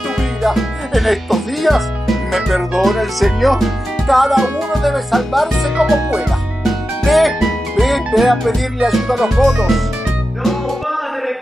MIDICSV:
0, 0, Header, 1, 6, 480
1, 0, Start_track
1, 0, Key_signature, 4, "major"
1, 0, Tempo, 380469
1, 1192, Time_signature, 4, 2, 24, 8
1, 13673, End_track
2, 0, Start_track
2, 0, Title_t, "Clean electric guitar"
2, 0, Program_c, 0, 27
2, 62, Note_on_c, 0, 64, 85
2, 231, Note_off_c, 0, 64, 0
2, 240, Note_on_c, 0, 66, 61
2, 532, Note_off_c, 0, 66, 0
2, 532, Note_on_c, 0, 68, 72
2, 702, Note_off_c, 0, 68, 0
2, 707, Note_on_c, 0, 64, 80
2, 1088, Note_off_c, 0, 64, 0
2, 2183, Note_on_c, 0, 76, 76
2, 2460, Note_off_c, 0, 76, 0
2, 2461, Note_on_c, 0, 68, 48
2, 2624, Note_off_c, 0, 68, 0
2, 2629, Note_on_c, 0, 71, 77
2, 2923, Note_off_c, 0, 71, 0
2, 2944, Note_on_c, 0, 76, 111
2, 3114, Note_off_c, 0, 76, 0
2, 3121, Note_on_c, 0, 75, 65
2, 3409, Note_off_c, 0, 75, 0
2, 3430, Note_on_c, 0, 73, 89
2, 3597, Note_off_c, 0, 73, 0
2, 3613, Note_on_c, 0, 71, 76
2, 3893, Note_off_c, 0, 71, 0
2, 3898, Note_on_c, 0, 69, 88
2, 4071, Note_off_c, 0, 69, 0
2, 4086, Note_on_c, 0, 71, 82
2, 4371, Note_off_c, 0, 71, 0
2, 4376, Note_on_c, 0, 69, 82
2, 4550, Note_off_c, 0, 69, 0
2, 4565, Note_on_c, 0, 68, 70
2, 4851, Note_off_c, 0, 68, 0
2, 4877, Note_on_c, 0, 67, 91
2, 5041, Note_off_c, 0, 67, 0
2, 5049, Note_on_c, 0, 68, 66
2, 5333, Note_off_c, 0, 68, 0
2, 5346, Note_on_c, 0, 69, 84
2, 5516, Note_off_c, 0, 69, 0
2, 5516, Note_on_c, 0, 73, 93
2, 5807, Note_off_c, 0, 73, 0
2, 5824, Note_on_c, 0, 68, 83
2, 6434, Note_off_c, 0, 68, 0
2, 6955, Note_on_c, 0, 75, 83
2, 7246, Note_off_c, 0, 75, 0
2, 7257, Note_on_c, 0, 76, 89
2, 7422, Note_off_c, 0, 76, 0
2, 7427, Note_on_c, 0, 80, 93
2, 7722, Note_off_c, 0, 80, 0
2, 7732, Note_on_c, 0, 78, 95
2, 7927, Note_off_c, 0, 78, 0
2, 7927, Note_on_c, 0, 75, 72
2, 8220, Note_off_c, 0, 75, 0
2, 8220, Note_on_c, 0, 76, 87
2, 8392, Note_off_c, 0, 76, 0
2, 8397, Note_on_c, 0, 78, 77
2, 8687, Note_off_c, 0, 78, 0
2, 8692, Note_on_c, 0, 79, 106
2, 8868, Note_off_c, 0, 79, 0
2, 8884, Note_on_c, 0, 80, 73
2, 9170, Note_off_c, 0, 80, 0
2, 9183, Note_on_c, 0, 81, 100
2, 9351, Note_off_c, 0, 81, 0
2, 9356, Note_on_c, 0, 83, 86
2, 9670, Note_off_c, 0, 83, 0
2, 9670, Note_on_c, 0, 84, 105
2, 9837, Note_off_c, 0, 84, 0
2, 9846, Note_on_c, 0, 83, 89
2, 10131, Note_off_c, 0, 83, 0
2, 10169, Note_on_c, 0, 81, 91
2, 10326, Note_off_c, 0, 81, 0
2, 10352, Note_on_c, 0, 80, 84
2, 10630, Note_off_c, 0, 80, 0
2, 10630, Note_on_c, 0, 78, 105
2, 10797, Note_off_c, 0, 78, 0
2, 10797, Note_on_c, 0, 76, 74
2, 11085, Note_off_c, 0, 76, 0
2, 11102, Note_on_c, 0, 75, 91
2, 11271, Note_off_c, 0, 75, 0
2, 11286, Note_on_c, 0, 73, 79
2, 11570, Note_off_c, 0, 73, 0
2, 11583, Note_on_c, 0, 71, 100
2, 11752, Note_off_c, 0, 71, 0
2, 11759, Note_on_c, 0, 73, 82
2, 12045, Note_off_c, 0, 73, 0
2, 12056, Note_on_c, 0, 75, 90
2, 12216, Note_off_c, 0, 75, 0
2, 12222, Note_on_c, 0, 76, 97
2, 12516, Note_off_c, 0, 76, 0
2, 12529, Note_on_c, 0, 74, 100
2, 12678, Note_off_c, 0, 74, 0
2, 12683, Note_on_c, 0, 75, 84
2, 12870, Note_off_c, 0, 75, 0
2, 13673, End_track
3, 0, Start_track
3, 0, Title_t, "Fiddle"
3, 0, Program_c, 1, 110
3, 0, Note_on_c, 1, 68, 83
3, 709, Note_off_c, 1, 68, 0
3, 13673, End_track
4, 0, Start_track
4, 0, Title_t, "Steel-string acoustic guitar"
4, 0, Program_c, 2, 25
4, 0, Note_on_c, 2, 52, 56
4, 0, Note_on_c, 2, 59, 53
4, 49, Note_on_c, 2, 56, 53
4, 194, Note_off_c, 2, 52, 0
4, 224, Note_off_c, 2, 59, 0
4, 225, Note_on_c, 2, 47, 63
4, 240, Note_on_c, 2, 59, 61
4, 673, Note_off_c, 2, 47, 0
4, 711, Note_on_c, 2, 52, 58
4, 718, Note_on_c, 2, 68, 58
4, 1009, Note_off_c, 2, 59, 0
4, 1024, Note_on_c, 2, 59, 64
4, 1156, Note_off_c, 2, 52, 0
4, 1170, Note_off_c, 2, 56, 0
4, 1174, Note_off_c, 2, 68, 0
4, 1199, Note_on_c, 2, 40, 74
4, 1640, Note_off_c, 2, 40, 0
4, 1668, Note_on_c, 2, 52, 62
4, 1684, Note_on_c, 2, 68, 63
4, 1986, Note_on_c, 2, 56, 55
4, 2115, Note_off_c, 2, 52, 0
4, 2135, Note_off_c, 2, 59, 0
4, 2147, Note_on_c, 2, 47, 64
4, 2156, Note_on_c, 2, 59, 50
4, 2596, Note_off_c, 2, 47, 0
4, 2627, Note_on_c, 2, 44, 63
4, 2928, Note_on_c, 2, 45, 66
4, 2931, Note_off_c, 2, 44, 0
4, 3098, Note_off_c, 2, 45, 0
4, 3098, Note_off_c, 2, 68, 0
4, 3099, Note_off_c, 2, 56, 0
4, 3103, Note_on_c, 2, 47, 76
4, 3553, Note_off_c, 2, 47, 0
4, 3576, Note_on_c, 2, 51, 60
4, 3585, Note_on_c, 2, 66, 67
4, 3899, Note_off_c, 2, 59, 0
4, 3899, Note_on_c, 2, 59, 53
4, 4029, Note_off_c, 2, 51, 0
4, 4080, Note_on_c, 2, 42, 64
4, 4085, Note_on_c, 2, 63, 59
4, 4521, Note_off_c, 2, 42, 0
4, 4550, Note_off_c, 2, 66, 0
4, 4553, Note_on_c, 2, 51, 67
4, 4569, Note_on_c, 2, 66, 60
4, 4848, Note_off_c, 2, 63, 0
4, 4864, Note_on_c, 2, 63, 59
4, 4998, Note_off_c, 2, 51, 0
4, 5018, Note_off_c, 2, 63, 0
4, 5021, Note_off_c, 2, 66, 0
4, 5032, Note_on_c, 2, 40, 87
4, 5477, Note_off_c, 2, 40, 0
4, 5529, Note_on_c, 2, 52, 64
4, 5538, Note_on_c, 2, 68, 74
4, 5830, Note_off_c, 2, 59, 0
4, 5836, Note_on_c, 2, 56, 55
4, 5966, Note_off_c, 2, 52, 0
4, 6008, Note_on_c, 2, 47, 65
4, 6018, Note_on_c, 2, 59, 59
4, 6446, Note_off_c, 2, 47, 0
4, 6483, Note_off_c, 2, 68, 0
4, 6487, Note_on_c, 2, 52, 62
4, 6498, Note_on_c, 2, 68, 65
4, 6791, Note_off_c, 2, 59, 0
4, 6796, Note_on_c, 2, 59, 58
4, 6925, Note_off_c, 2, 52, 0
4, 6944, Note_off_c, 2, 56, 0
4, 6945, Note_off_c, 2, 68, 0
4, 6956, Note_on_c, 2, 47, 84
4, 6965, Note_on_c, 2, 51, 62
4, 6974, Note_off_c, 2, 59, 0
4, 6974, Note_on_c, 2, 59, 72
4, 6987, Note_on_c, 2, 63, 71
4, 6993, Note_on_c, 2, 66, 71
4, 7400, Note_off_c, 2, 47, 0
4, 7431, Note_off_c, 2, 51, 0
4, 7433, Note_off_c, 2, 66, 0
4, 7445, Note_on_c, 2, 51, 71
4, 7453, Note_on_c, 2, 66, 65
4, 7752, Note_off_c, 2, 59, 0
4, 7757, Note_on_c, 2, 59, 52
4, 7885, Note_off_c, 2, 51, 0
4, 7909, Note_off_c, 2, 63, 0
4, 7924, Note_on_c, 2, 63, 62
4, 8388, Note_off_c, 2, 66, 0
4, 8395, Note_on_c, 2, 51, 61
4, 8403, Note_on_c, 2, 66, 65
4, 8695, Note_off_c, 2, 63, 0
4, 8710, Note_on_c, 2, 63, 62
4, 8839, Note_off_c, 2, 51, 0
4, 8857, Note_off_c, 2, 66, 0
4, 8861, Note_off_c, 2, 63, 0
4, 8864, Note_off_c, 2, 59, 0
4, 8874, Note_on_c, 2, 40, 79
4, 8880, Note_on_c, 2, 52, 69
4, 8895, Note_on_c, 2, 56, 68
4, 8903, Note_on_c, 2, 59, 73
4, 8910, Note_on_c, 2, 68, 75
4, 9318, Note_off_c, 2, 40, 0
4, 9348, Note_off_c, 2, 68, 0
4, 9363, Note_on_c, 2, 68, 70
4, 9655, Note_off_c, 2, 56, 0
4, 9670, Note_on_c, 2, 56, 55
4, 9829, Note_off_c, 2, 59, 0
4, 9834, Note_on_c, 2, 47, 57
4, 9844, Note_on_c, 2, 59, 62
4, 10277, Note_off_c, 2, 47, 0
4, 10314, Note_on_c, 2, 42, 63
4, 10352, Note_off_c, 2, 52, 0
4, 10602, Note_off_c, 2, 42, 0
4, 10607, Note_on_c, 2, 44, 60
4, 10776, Note_off_c, 2, 68, 0
4, 10779, Note_off_c, 2, 56, 0
4, 10780, Note_on_c, 2, 45, 82
4, 10790, Note_off_c, 2, 44, 0
4, 10798, Note_off_c, 2, 59, 0
4, 11230, Note_off_c, 2, 45, 0
4, 11274, Note_on_c, 2, 52, 68
4, 11285, Note_on_c, 2, 64, 71
4, 11577, Note_on_c, 2, 57, 61
4, 11716, Note_off_c, 2, 52, 0
4, 11758, Note_on_c, 2, 59, 51
4, 11907, Note_off_c, 2, 59, 0
4, 11907, Note_on_c, 2, 61, 52
4, 12230, Note_on_c, 2, 44, 62
4, 12526, Note_on_c, 2, 45, 68
4, 12529, Note_off_c, 2, 44, 0
4, 12690, Note_off_c, 2, 57, 0
4, 12701, Note_off_c, 2, 45, 0
4, 12706, Note_on_c, 2, 47, 85
4, 12712, Note_off_c, 2, 61, 0
4, 12715, Note_off_c, 2, 64, 0
4, 13151, Note_off_c, 2, 47, 0
4, 13182, Note_on_c, 2, 51, 61
4, 13194, Note_on_c, 2, 66, 73
4, 13490, Note_on_c, 2, 59, 57
4, 13628, Note_off_c, 2, 51, 0
4, 13673, Note_off_c, 2, 59, 0
4, 13673, Note_off_c, 2, 66, 0
4, 13673, End_track
5, 0, Start_track
5, 0, Title_t, "Upright bass"
5, 0, Program_c, 3, 32
5, 224, Note_on_c, 3, 35, 78
5, 926, Note_off_c, 3, 35, 0
5, 1185, Note_on_c, 3, 40, 83
5, 1886, Note_off_c, 3, 40, 0
5, 2145, Note_on_c, 3, 35, 77
5, 2847, Note_off_c, 3, 35, 0
5, 3101, Note_on_c, 3, 35, 80
5, 3804, Note_off_c, 3, 35, 0
5, 4067, Note_on_c, 3, 30, 83
5, 4768, Note_off_c, 3, 30, 0
5, 5032, Note_on_c, 3, 40, 85
5, 5731, Note_off_c, 3, 40, 0
5, 5991, Note_on_c, 3, 35, 81
5, 6691, Note_off_c, 3, 35, 0
5, 6954, Note_on_c, 3, 35, 90
5, 7652, Note_off_c, 3, 35, 0
5, 7912, Note_on_c, 3, 30, 83
5, 8611, Note_off_c, 3, 30, 0
5, 8865, Note_on_c, 3, 40, 80
5, 9218, Note_off_c, 3, 40, 0
5, 9342, Note_on_c, 3, 39, 82
5, 9755, Note_off_c, 3, 39, 0
5, 9825, Note_on_c, 3, 37, 83
5, 10237, Note_off_c, 3, 37, 0
5, 10302, Note_on_c, 3, 35, 81
5, 10714, Note_off_c, 3, 35, 0
5, 10785, Note_on_c, 3, 33, 96
5, 11485, Note_off_c, 3, 33, 0
5, 11740, Note_on_c, 3, 28, 92
5, 12441, Note_off_c, 3, 28, 0
5, 12696, Note_on_c, 3, 35, 95
5, 13397, Note_off_c, 3, 35, 0
5, 13673, End_track
6, 0, Start_track
6, 0, Title_t, "Drums"
6, 44, Note_on_c, 9, 42, 50
6, 170, Note_off_c, 9, 42, 0
6, 224, Note_on_c, 9, 42, 49
6, 226, Note_on_c, 9, 36, 99
6, 350, Note_off_c, 9, 42, 0
6, 352, Note_off_c, 9, 36, 0
6, 523, Note_on_c, 9, 42, 57
6, 649, Note_off_c, 9, 42, 0
6, 704, Note_on_c, 9, 38, 106
6, 704, Note_on_c, 9, 42, 52
6, 830, Note_off_c, 9, 38, 0
6, 830, Note_off_c, 9, 42, 0
6, 1188, Note_on_c, 9, 36, 107
6, 1189, Note_on_c, 9, 49, 93
6, 1314, Note_off_c, 9, 36, 0
6, 1315, Note_off_c, 9, 49, 0
6, 1668, Note_on_c, 9, 38, 104
6, 1668, Note_on_c, 9, 42, 62
6, 1794, Note_off_c, 9, 38, 0
6, 1794, Note_off_c, 9, 42, 0
6, 1971, Note_on_c, 9, 42, 63
6, 2097, Note_off_c, 9, 42, 0
6, 2149, Note_on_c, 9, 36, 99
6, 2149, Note_on_c, 9, 42, 56
6, 2275, Note_off_c, 9, 36, 0
6, 2275, Note_off_c, 9, 42, 0
6, 2623, Note_on_c, 9, 38, 106
6, 2623, Note_on_c, 9, 42, 61
6, 2749, Note_off_c, 9, 38, 0
6, 2749, Note_off_c, 9, 42, 0
6, 2925, Note_on_c, 9, 42, 68
6, 3051, Note_off_c, 9, 42, 0
6, 3104, Note_on_c, 9, 42, 54
6, 3107, Note_on_c, 9, 36, 98
6, 3231, Note_off_c, 9, 42, 0
6, 3233, Note_off_c, 9, 36, 0
6, 3588, Note_on_c, 9, 38, 108
6, 3588, Note_on_c, 9, 42, 56
6, 3714, Note_off_c, 9, 38, 0
6, 3714, Note_off_c, 9, 42, 0
6, 3882, Note_on_c, 9, 42, 60
6, 4009, Note_off_c, 9, 42, 0
6, 4065, Note_on_c, 9, 42, 52
6, 4068, Note_on_c, 9, 36, 108
6, 4191, Note_off_c, 9, 42, 0
6, 4194, Note_off_c, 9, 36, 0
6, 4549, Note_on_c, 9, 38, 113
6, 4549, Note_on_c, 9, 42, 61
6, 4675, Note_off_c, 9, 38, 0
6, 4675, Note_off_c, 9, 42, 0
6, 4855, Note_on_c, 9, 42, 58
6, 4981, Note_off_c, 9, 42, 0
6, 5033, Note_on_c, 9, 36, 101
6, 5033, Note_on_c, 9, 42, 51
6, 5159, Note_off_c, 9, 42, 0
6, 5160, Note_off_c, 9, 36, 0
6, 5511, Note_on_c, 9, 38, 109
6, 5511, Note_on_c, 9, 42, 61
6, 5637, Note_off_c, 9, 38, 0
6, 5637, Note_off_c, 9, 42, 0
6, 5816, Note_on_c, 9, 42, 63
6, 5942, Note_off_c, 9, 42, 0
6, 5990, Note_on_c, 9, 42, 59
6, 5995, Note_on_c, 9, 36, 97
6, 6116, Note_off_c, 9, 42, 0
6, 6121, Note_off_c, 9, 36, 0
6, 6471, Note_on_c, 9, 38, 103
6, 6471, Note_on_c, 9, 42, 63
6, 6597, Note_off_c, 9, 38, 0
6, 6597, Note_off_c, 9, 42, 0
6, 6771, Note_on_c, 9, 42, 73
6, 6897, Note_off_c, 9, 42, 0
6, 6949, Note_on_c, 9, 42, 59
6, 6952, Note_on_c, 9, 36, 100
6, 7075, Note_off_c, 9, 42, 0
6, 7078, Note_off_c, 9, 36, 0
6, 7428, Note_on_c, 9, 38, 96
6, 7428, Note_on_c, 9, 42, 61
6, 7554, Note_off_c, 9, 38, 0
6, 7554, Note_off_c, 9, 42, 0
6, 7734, Note_on_c, 9, 42, 62
6, 7860, Note_off_c, 9, 42, 0
6, 7910, Note_on_c, 9, 42, 61
6, 7912, Note_on_c, 9, 36, 118
6, 8036, Note_off_c, 9, 42, 0
6, 8038, Note_off_c, 9, 36, 0
6, 8389, Note_on_c, 9, 38, 106
6, 8389, Note_on_c, 9, 42, 54
6, 8515, Note_off_c, 9, 38, 0
6, 8515, Note_off_c, 9, 42, 0
6, 8693, Note_on_c, 9, 42, 65
6, 8819, Note_off_c, 9, 42, 0
6, 8870, Note_on_c, 9, 36, 107
6, 8870, Note_on_c, 9, 42, 54
6, 8996, Note_off_c, 9, 42, 0
6, 8997, Note_off_c, 9, 36, 0
6, 9349, Note_on_c, 9, 38, 113
6, 9349, Note_on_c, 9, 42, 56
6, 9476, Note_off_c, 9, 38, 0
6, 9476, Note_off_c, 9, 42, 0
6, 9648, Note_on_c, 9, 42, 61
6, 9775, Note_off_c, 9, 42, 0
6, 9824, Note_on_c, 9, 42, 63
6, 9826, Note_on_c, 9, 36, 113
6, 9951, Note_off_c, 9, 42, 0
6, 9953, Note_off_c, 9, 36, 0
6, 10305, Note_on_c, 9, 38, 115
6, 10305, Note_on_c, 9, 42, 64
6, 10431, Note_off_c, 9, 38, 0
6, 10431, Note_off_c, 9, 42, 0
6, 10604, Note_on_c, 9, 42, 71
6, 10730, Note_off_c, 9, 42, 0
6, 10783, Note_on_c, 9, 42, 64
6, 10785, Note_on_c, 9, 36, 101
6, 10909, Note_off_c, 9, 42, 0
6, 10911, Note_off_c, 9, 36, 0
6, 11265, Note_on_c, 9, 38, 108
6, 11265, Note_on_c, 9, 42, 60
6, 11391, Note_off_c, 9, 38, 0
6, 11391, Note_off_c, 9, 42, 0
6, 11561, Note_on_c, 9, 42, 58
6, 11687, Note_off_c, 9, 42, 0
6, 11745, Note_on_c, 9, 36, 118
6, 11747, Note_on_c, 9, 42, 67
6, 11871, Note_off_c, 9, 36, 0
6, 11873, Note_off_c, 9, 42, 0
6, 12224, Note_on_c, 9, 38, 109
6, 12224, Note_on_c, 9, 42, 61
6, 12350, Note_off_c, 9, 38, 0
6, 12350, Note_off_c, 9, 42, 0
6, 12524, Note_on_c, 9, 42, 69
6, 12651, Note_off_c, 9, 42, 0
6, 12699, Note_on_c, 9, 42, 54
6, 12701, Note_on_c, 9, 36, 106
6, 12825, Note_off_c, 9, 42, 0
6, 12827, Note_off_c, 9, 36, 0
6, 13179, Note_on_c, 9, 38, 103
6, 13179, Note_on_c, 9, 42, 60
6, 13305, Note_off_c, 9, 38, 0
6, 13305, Note_off_c, 9, 42, 0
6, 13485, Note_on_c, 9, 42, 54
6, 13611, Note_off_c, 9, 42, 0
6, 13673, End_track
0, 0, End_of_file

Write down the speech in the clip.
tu vida. En estos días, me perdone el Señor, cada uno debe salvarse como pueda. Ve, ve, ve a pedirle ayuda a los godos. No, padre,